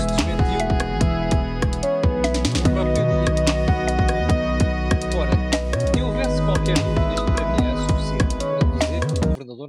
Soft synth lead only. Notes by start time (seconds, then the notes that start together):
Already playing: E5
0.39 F#5
1.01 E5
1.83 C#5
2.03 B4
2.65 D#5
3.68 F#5
4.30 D#5
5.52 B4
5.73 C#5
5.94 D#5
6.96 E5
7.58 D#5
8.40 C#5
8.61 B4
9.23 D#5